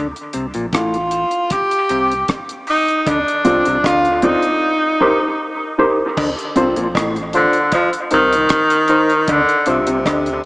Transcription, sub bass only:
Already playing: D2
0.35 C2
0.55 A#1
0.73 A1
1.90 C2
3.07 D2
3.46 C2
3.67 C2
3.85 D2
6.18 D2
6.57 C2
6.77 A#1
6.95 A1
8.13 C2
9.29 D2
9.68 C2
9.89 C2
10.06 D2

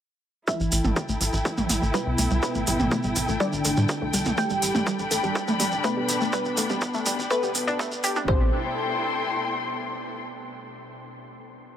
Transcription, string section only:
0.47 E4
0.68 A4
0.72 G5
4.38 D4
4.51 B5
8.28 E4
8.35 A4
8.43 G5
8.50 C6

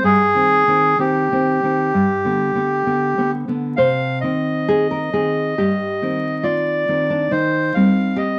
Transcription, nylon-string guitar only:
0.03 G2
0.35 D#3 C4
0.68 D#3 C4
0.99 D#3 C4
1.32 D#3 C4
1.63 D#3 C4
1.94 G2
2.25 D3 B3
2.55 D3 B3
2.86 D3 B3
3.17 D3 B3
3.48 D3 B3
3.78 C3 C5
4.23 D#3 C4
4.68 G#4
4.91 A#4
5.13 D#3 C4 G#4
5.58 G2 G4
6.02 D#3 C4
6.43 F4
6.88 D#3 C4
7.10 D4
7.31 D#3 D#4
7.76 G3 C4
8.16 G4

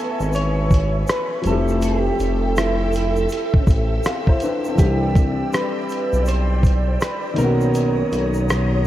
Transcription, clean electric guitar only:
Already playing: A4
0.35 C#5
1.10 B4
1.47 A4
1.85 G4
2.58 E4
4.79 G4
5.53 B4
6.28 C5
7.01 B4
7.38 A#4

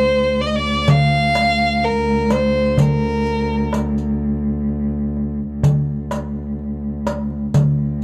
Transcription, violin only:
Already playing: C5
0.41 D5
0.46 D#5
0.56 D5
0.89 F5
1.84 A#4
2.32 C5
2.80 A#4

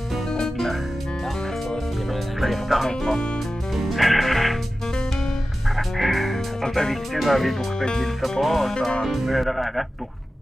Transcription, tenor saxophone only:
Already playing: A#3
0.09 B3
0.26 D#4
0.39 D#4
0.59 F4
1.04 F3
1.34 G3
1.51 A#3
1.81 A#3
1.93 G3
2.12 G3
2.40 G#3
2.82 C4
3.01 D4
3.44 F3
3.62 G3
3.91 A#3
4.04 A#3
4.22 C4
4.34 A#3
4.81 A#3
4.93 C4
5.11 C#4
5.84 F#3
6.14 G3
6.33 A#3
6.65 A#3
6.76 G#3
6.94 A#3
7.08 C4
7.27 A3
7.56 G3
7.87 A#3
8.27 G3
8.46 G#3
8.76 C4
8.86 C4
9.05 D4

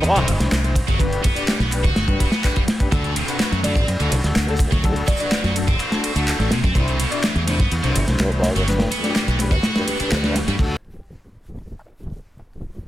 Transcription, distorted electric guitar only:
0.16 C3
0.88 F#3
1.24 B3
1.48 G3
1.60 B3
1.84 F#4
2.19 B3
2.32 B3
2.44 F#4
2.56 G3
2.92 D3
3.04 D3
3.16 C3
3.40 F#3
3.52 F#3
3.64 D3
3.76 C4
4.00 D3
4.72 F#3
5.08 F#3
5.31 D3
5.44 F#3
5.68 C4
6.16 A3
6.51 C3
6.64 C4
6.76 C3
6.88 C3
6.99 B2
7.24 E3
7.36 E3
7.48 C3
7.60 B3
7.84 C3
8.56 F#3
8.91 B3
9.16 G3
9.28 B3
9.52 F#4
9.88 B3
10.00 D4
10.12 F#4
10.24 G3
10.48 G3

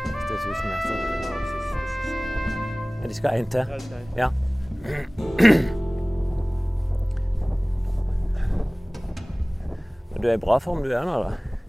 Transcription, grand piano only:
Already playing: C4 D4 E4
0.84 G3 C4 E4 F4
0.88 A4
2.04 C4 D4 E4
5.18 F2 F3 E4 G4 A4

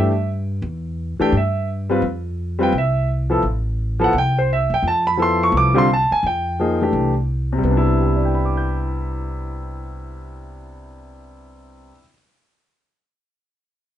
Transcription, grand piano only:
Already playing: E3 A3 D4 G4 E5
1.20 E3 A3 D4 G4 G5
1.37 E5
1.90 G3 C4 F4 B4
2.59 G3 C4 F4 B4
2.63 G5
2.78 E5
3.30 F3 B3 E4 A4
4.00 F3 B3 E4 A4
4.04 F#5
4.18 G5
4.38 C5
4.53 E5
4.74 G5
4.88 A5
5.07 B5
5.17 F3 B3 E4 A4
5.22 C6
5.43 C#6
5.57 D6
5.74 D3 G3 C4 F4
5.78 C6
5.93 A5
6.12 G#5
6.27 G5
6.60 F3 A#3 D#4 G#4
6.81 E3 A3 D4 G4
7.53 C3
7.58 G3
7.65 B3
7.71 D4
7.77 E4
8.01 G4
8.08 B4
8.16 D5
8.25 G5
8.35 B5
8.45 D6
8.57 G6

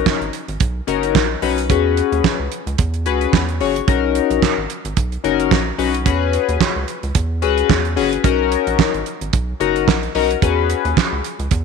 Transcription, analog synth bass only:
0.21 G#1
0.48 G#1
0.61 B1
0.88 F#1
1.15 A#1
1.42 B1
1.70 E2
2.12 D#2
2.39 C#2
2.67 C#2
2.79 E2
3.06 C#2
3.33 E2
3.60 F#1
3.88 B1
4.30 A#1
4.58 G#1
4.85 G#1
4.97 B1
5.24 F#1
5.51 A#1
5.79 B1
6.06 E2
6.49 D#2
6.76 C#2
7.03 C#2
7.15 E2
7.43 C#2
7.70 E2
7.97 F#1
8.24 B1
8.67 A#1
8.94 G#1
9.21 G#1
9.33 B1
9.60 F#1
9.88 A#1
10.15 B1
10.42 E2
10.85 D#2
11.12 C#2
11.39 C#2
11.51 E2

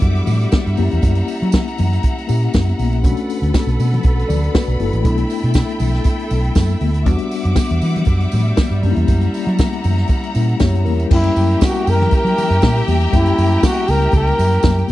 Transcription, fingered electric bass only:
0.02 F#2
0.27 A2
0.67 G2
0.79 F#2
0.93 E2
1.03 F#2
1.42 F#3
1.80 F#2
2.29 A#2
2.54 F#2
2.79 A#1
3.05 B1
3.42 D2
3.67 B1
3.80 B2
4.05 B1
4.29 D2
4.68 B1
4.80 G1
4.93 A1
5.05 B1
5.44 B2
5.80 B1
6.31 B1
6.56 F#2
6.81 D2
7.06 E2
7.45 F#2
7.71 E2
7.83 E3
8.07 F#2
8.33 A2
8.71 G2
8.84 F#2
8.97 E2
9.08 F#2
9.47 F#3
9.85 F#2
10.36 A#2
10.61 F#2
10.86 E2
11.11 F#2
11.37 F#2
11.87 F#2
12.12 muted fingered electric bass stroke
12.25 F#3
12.50 F#2
12.63 A#2
12.88 E2
13.13 F#2
13.38 F#2
13.89 C#2
14.13 C#2
14.39 F#2
14.64 F#2

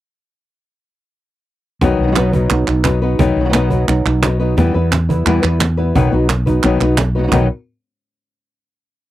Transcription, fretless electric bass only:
1.81 B1
1.99 B1
2.51 B1
2.68 B1
3.19 B1
3.36 B1
3.88 B1
4.05 B1
4.57 E2
4.75 E2
5.26 E2
5.44 E2
5.96 B1
6.13 B1
6.64 B1
6.81 B1
7.32 B1

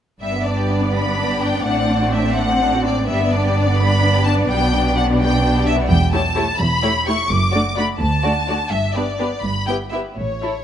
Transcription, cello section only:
0.22 G2
1.67 A2
3.08 G2
4.50 B2
5.90 E2
6.60 E2
7.30 F#2
8.00 D2
8.71 G2
9.44 G2
10.17 A2

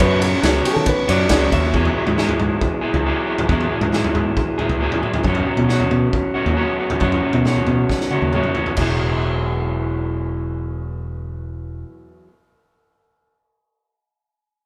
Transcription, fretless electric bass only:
0.00 F#2
0.43 C#2
0.76 D#3
1.09 F#2
1.30 C#2
1.52 D#2
1.74 E2
2.07 G#2
2.40 G#2
2.94 C#2
3.49 E2
3.81 G#2
4.14 G#2
4.69 C#2
5.25 F#2
5.58 B2
5.91 B2
6.46 D#2
7.01 F#2
7.33 B2
7.67 B2
8.22 D#2
8.78 E1

